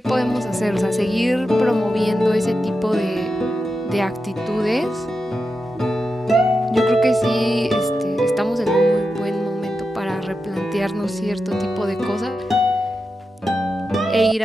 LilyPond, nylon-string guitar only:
\new Staff \with { instrumentName = "Nylon-string guitar" } { \time 6/8 \key b \minor \tempo 4. = 42 r2. | r2. | r8 fis''8 e''8 d''8 d''8 b'8 | b'2~ b'8 r8 |
r8 d''8 fis''4 g''8 e''8 | }